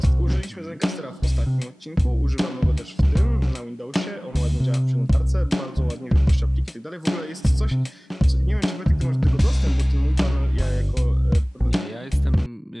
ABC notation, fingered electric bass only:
X:1
M:4/4
L:1/16
Q:"Swing 16ths" 1/4=77
K:Dphr
V:1 name="Fingered electric bass" clef=bass
C,,2 z4 C,, C, z2 C,,2 z D,, z _D,, | C,,2 z4 D,, C,3 C,,2 z D,, z _D,, | C,,2 z4 C,, C, z2 C,,2 z D,, C,2 | C,,6 G,,,2 C,,2 z B,,, z2 _D,,2 |]